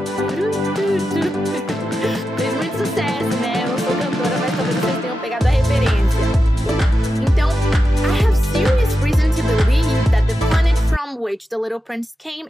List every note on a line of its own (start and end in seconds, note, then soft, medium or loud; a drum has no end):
0.00 0.73 G1 loud
0.00 1.67 G3 medium
0.00 0.73 D4 medium
0.00 1.67 D4 medium
0.00 0.73 G4 medium
0.00 0.73 B4 medium
0.00 1.67 B4 medium
0.00 riser medium
0.06 open hi-hat loud
0.06 shaker medium
0.17 0.49 G2 medium
0.17 0.50 D3 medium
0.17 0.50 G3 medium
0.17 0.50 B3 medium
0.17 0.50 G4 loud
0.17 closed hi-hat soft
0.17 shaker soft
0.29 kick loud
0.29 snare medium
0.29 closed hi-hat medium
0.29 shaker soft
0.41 closed hi-hat soft
0.52 0.62 G2 medium
0.52 0.62 D3 medium
0.52 0.63 G3 medium
0.52 0.63 B3 medium
0.52 0.63 G4 medium
0.52 open hi-hat loud
0.52 shaker medium
0.64 shaker soft
0.76 0.88 G1 medium
0.76 0.90 D4 medium
0.76 0.90 G4 medium
0.76 0.90 E5 medium
0.76 kick loud
0.76 snare medium
0.76 closed hi-hat medium
0.76 shaker soft
0.87 0.97 G2 medium
0.87 0.97 D3 medium
0.87 0.97 G3 medium
0.87 0.98 B3 medium
0.87 0.98 G4 loud
0.87 open hi-hat medium
0.99 open hi-hat loud
0.99 shaker medium
1.10 1.20 G2 medium
1.10 1.20 D3 medium
1.10 1.21 G3 medium
1.10 1.21 B3 medium
1.10 1.21 G4 loud
1.10 closed hi-hat soft
1.10 shaker soft
1.22 1.32 G1 loud
1.22 1.32 D4 medium
1.22 1.32 G4 medium
1.22 1.32 B4 medium
1.22 kick loud
1.22 snare medium
1.22 closed hi-hat medium
1.22 shaker soft
1.33 1.66 G1 loud
1.33 1.44 G2 loud
1.33 1.44 D3 medium
1.33 1.44 G3 medium
1.33 1.44 B3 medium
1.33 1.57 D4 loud
1.33 1.57 G4 medium
1.33 1.44 G4 loud
1.33 1.57 B4 loud
1.33 closed hi-hat soft
1.46 open hi-hat loud
1.46 shaker medium
1.57 closed hi-hat soft
1.57 shaker soft
1.68 2.59 A1 loud
1.68 1.85 A2 medium
1.68 1.85 E3 medium
1.68 1.85 A3 medium
1.68 4.91 A3 medium
1.68 3.53 C4 medium
1.68 1.85 C4 medium
1.68 3.53 E4 medium
1.68 2.59 E4 medium
1.68 2.59 A4 medium
1.68 1.85 A4 loud
1.68 2.59 C5 medium
1.68 kick loud
1.68 snare medium
1.68 closed hi-hat medium
1.68 shaker soft
1.80 closed hi-hat soft
1.92 snare medium
1.92 open hi-hat loud
1.92 shaker medium
2.03 2.35 A2 loud
2.03 2.36 E3 medium
2.03 2.36 A3 medium
2.03 2.36 C4 medium
2.03 2.36 A4 loud
2.03 closed hi-hat soft
2.03 shaker soft
2.15 kick loud
2.15 snare medium
2.15 closed hi-hat medium
2.15 shaker soft
2.27 closed hi-hat soft
2.38 2.48 A2 medium
2.38 2.48 E3 medium
2.38 2.49 A3 medium
2.38 2.49 C4 medium
2.38 2.49 A4 medium
2.38 snare medium
2.38 open hi-hat loud
2.38 shaker medium
2.50 shaker soft
2.62 2.74 A1 loud
2.62 2.76 E4 medium
2.62 2.76 A4 medium
2.62 2.76 E5 medium
2.62 kick loud
2.62 snare medium
2.62 closed hi-hat medium
2.62 shaker soft
2.73 2.83 A2 medium
2.73 2.83 E3 medium
2.73 2.84 A3 medium
2.73 2.84 C4 medium
2.73 2.84 A4 loud
2.73 closed hi-hat soft
2.85 snare medium
2.85 open hi-hat loud
2.85 shaker medium
2.96 3.06 A2 medium
2.96 3.07 E3 medium
2.96 3.07 A3 medium
2.96 3.07 C4 medium
2.96 3.07 A4 loud
2.96 closed hi-hat soft
2.96 shaker soft
3.08 3.18 A1 loud
3.08 3.18 E4 medium
3.08 3.18 A4 medium
3.08 3.18 C5 medium
3.08 kick loud
3.08 snare medium
3.08 closed hi-hat medium
3.08 shaker soft
3.19 3.30 A2 loud
3.19 3.52 A2 loud
3.19 3.30 E3 medium
3.19 3.30 A3 medium
3.19 3.30 C4 medium
3.19 3.43 E4 loud
3.19 3.43 A4 medium
3.19 3.30 A4 loud
3.19 3.43 C5 loud
3.19 closed hi-hat soft
3.31 snare medium
3.31 open hi-hat loud
3.31 shaker medium
3.43 closed hi-hat soft
3.43 shaker soft
3.54 4.45 D2 loud
3.54 4.93 D3 medium
3.54 3.71 F3 medium
3.54 3.71 A3 medium
3.54 3.71 D4 medium
3.54 4.45 F4 medium
3.54 4.93 F4 medium
3.54 4.45 A4 medium
3.54 3.71 A4 loud
3.54 4.45 D5 medium
3.54 kick loud
3.54 snare medium
3.54 closed hi-hat medium
3.54 shaker soft
3.66 snare medium
3.66 closed hi-hat soft
3.78 snare loud
3.78 open hi-hat loud
3.78 shaker medium
3.89 4.21 F3 loud
3.89 4.22 A3 medium
3.89 4.22 D4 medium
3.89 4.22 A4 loud
3.89 snare medium
3.89 closed hi-hat soft
3.89 shaker soft
4.01 kick loud
4.01 snare loud
4.01 closed hi-hat medium
4.01 shaker soft
4.13 snare medium
4.13 closed hi-hat soft
4.24 4.34 F3 medium
4.24 4.35 A3 medium
4.24 4.35 D4 medium
4.24 4.35 A4 medium
4.24 snare loud
4.24 open hi-hat loud
4.24 shaker medium
4.36 snare medium
4.36 shaker soft
4.48 4.80 D2 medium
4.48 4.62 F4 medium
4.48 4.62 A4 medium
4.48 4.62 F5 medium
4.48 kick loud
4.48 snare loud
4.48 closed hi-hat medium
4.48 shaker soft
4.54 snare medium
4.59 4.69 F3 medium
4.59 4.69 A3 medium
4.59 4.70 D4 medium
4.59 4.70 A4 loud
4.59 snare medium
4.59 open hi-hat medium
4.65 snare medium
4.71 snare loud
4.71 open hi-hat loud
4.71 shaker medium
4.77 snare medium
4.82 4.94 D2 loud
4.82 4.92 F3 medium
4.82 4.93 A3 medium
4.82 4.93 D4 medium
4.82 4.94 F4 medium
4.82 4.94 A4 medium
4.82 4.93 A4 loud
4.82 4.94 E5 loud
4.82 snare loud
4.82 closed hi-hat soft
4.82 shaker soft
4.89 snare loud
5.41 6.32 A1 loud
5.41 7.25 A3 medium
5.41 7.25 C4 medium
5.41 6.31 E4 medium
5.41 7.25 E4 medium
5.41 6.31 A4 medium
5.41 6.31 C5 medium
5.41 kick loud
5.41 closed hi-hat loud
5.41 crash loud
5.41 sub drop medium
5.41 shaker soft
5.53 closed hi-hat soft
5.64 open hi-hat loud
5.64 shaker medium
5.76 closed hi-hat soft
5.76 shaker soft
5.87 kick loud
5.87 clap loud
5.87 closed hi-hat medium
5.87 shaker soft
5.99 closed hi-hat soft
6.11 open hi-hat loud
6.11 shaker medium
6.23 shaker soft
6.34 6.66 A1 medium
6.34 6.48 E4 medium
6.34 6.48 A4 medium
6.34 6.48 E5 medium
6.34 kick loud
6.34 closed hi-hat loud
6.34 shaker soft
6.46 closed hi-hat soft
6.57 open hi-hat loud
6.57 shaker medium
6.69 6.90 A1 loud
6.69 6.89 E4 medium
6.69 6.89 A4 medium
6.69 6.89 D5 loud
6.69 closed hi-hat soft
6.69 shaker soft
6.80 kick loud
6.80 clap loud
6.80 closed hi-hat loud
6.80 shaker soft
6.92 7.25 A2 medium
6.92 7.06 E4 medium
6.92 7.06 A4 medium
6.92 7.06 B4 medium
6.92 closed hi-hat soft
7.04 open hi-hat loud
7.04 shaker medium
7.15 closed hi-hat soft
7.15 shaker soft
7.27 8.18 G1 loud
7.27 9.11 G3 medium
7.27 8.17 D4 medium
7.27 9.11 D4 medium
7.27 8.17 G4 medium
7.27 8.17 B4 medium
7.27 9.11 B4 medium
7.27 kick loud
7.27 closed hi-hat medium
7.27 shaker soft
7.39 closed hi-hat soft
7.50 open hi-hat loud
7.50 shaker medium
7.62 closed hi-hat soft
7.62 shaker soft
7.73 kick loud
7.73 clap loud
7.73 closed hi-hat medium
7.73 shaker soft
7.85 closed hi-hat soft
7.97 open hi-hat loud
7.97 shaker medium
8.09 shaker soft
8.20 8.52 G1 medium
8.20 8.34 D4 medium
8.20 8.34 G4 medium
8.20 8.34 E5 medium
8.20 kick loud
8.20 closed hi-hat loud
8.20 shaker soft
8.32 open hi-hat medium
8.43 open hi-hat loud
8.43 shaker medium
8.55 8.76 G1 loud
8.55 8.75 D4 medium
8.55 8.75 G4 medium
8.55 8.75 D5 loud
8.55 closed hi-hat soft
8.55 shaker soft
8.66 kick loud
8.66 clap loud
8.66 closed hi-hat loud
8.66 shaker soft
8.78 9.11 G1 loud
8.78 8.93 D4 medium
8.78 8.93 G4 medium
8.78 8.93 A4 medium
8.78 closed hi-hat soft
8.90 open hi-hat loud
8.90 shaker medium
9.01 closed hi-hat soft
9.01 shaker soft
9.13 10.04 A1 loud
9.13 10.97 A3 medium
9.13 10.97 C4 medium
9.13 10.03 E4 medium
9.13 10.97 E4 medium
9.13 10.03 A4 medium
9.13 10.03 C5 medium
9.13 kick loud
9.13 closed hi-hat medium
9.13 shaker soft
9.25 closed hi-hat soft
9.36 open hi-hat loud
9.36 shaker medium
9.48 closed hi-hat soft
9.48 shaker soft
9.59 kick loud
9.59 clap loud
9.59 closed hi-hat medium
9.59 shaker soft
9.71 closed hi-hat soft
9.83 open hi-hat loud
9.83 shaker medium
9.95 shaker soft
10.06 10.39 A1 medium
10.06 10.20 E4 medium
10.06 10.20 A4 medium
10.06 10.20 E5 medium
10.06 kick loud
10.06 closed hi-hat loud
10.06 shaker soft
10.18 closed hi-hat soft
10.29 open hi-hat loud
10.29 shaker medium
10.41 10.62 A1 loud
10.41 10.61 E4 medium
10.41 10.61 A4 medium
10.41 10.61 D5 loud
10.41 closed hi-hat soft
10.41 shaker soft
10.52 kick loud
10.52 clap loud
10.52 closed hi-hat loud
10.52 shaker soft
10.64 10.97 A1 loud
10.64 10.79 E4 medium
10.64 10.79 A4 medium
10.64 10.79 B4 medium
10.64 closed hi-hat soft
10.76 open hi-hat loud
10.76 shaker medium
10.87 closed hi-hat soft
10.87 shaker soft